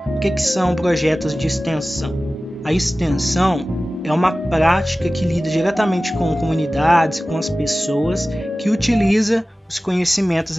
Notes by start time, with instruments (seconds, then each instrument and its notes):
0.06 fingered electric bass C#2, tine electric piano G#3 A#3 C4 D#4 F4, soft synth lead D#5
0.44 soft synth lead C5
0.65 fingered electric bass D#2, tine electric piano G#3 A#3 C4 D#4 F4
1.20 tine electric piano C3 G#3 A#3 D#4 F4, soft synth lead C#5, muted fingered electric bass stroke
1.41 fingered electric bass C2
1.96 fingered electric bass C#2, tine electric piano C3 G#3 A#3 D#4 G4
2.05 tine electric piano G#4
2.72 fingered electric bass A#1
3.09 fingered electric bass C2, tine electric piano F#3 A#3 C4 D#4 F4
3.67 fingered electric bass A#1, tine electric piano F#3 A#3 C4 D#4 F4
4.23 tine electric piano F#3 A#3 C4 D#4 F#4, soft synth lead D#5, muted fingered electric bass stroke
4.45 fingered electric bass C2
4.62 fingered electric bass F1, soft synth lead C#5
4.99 fingered electric bass F#1, tine electric piano F#3 A3 C4 D#4 F#4, soft synth lead C5
5.37 soft synth lead D#5
5.75 tine electric piano F#3 A3 C4 D#4 F4, soft synth lead F#5
6.13 fingered electric bass A#1, tine electric piano G#3 C4 C#4 D#4 G#4, soft synth lead F5
6.51 soft synth lead C#5
6.72 fingered electric bass C2, tine electric piano G#3 A#3 C#4 D#4 A#4
7.27 tine electric piano G#3 C4 C#4 D#4 G#4, soft synth lead D#5, muted fingered electric bass stroke
7.48 fingered electric bass G#1
8.03 fingered electric bass A#1, tine electric piano G#3 A#3 C#4 D#4 A#4
8.41 soft synth lead C#5
8.79 fingered electric bass A#1
8.91 soft synth lead F5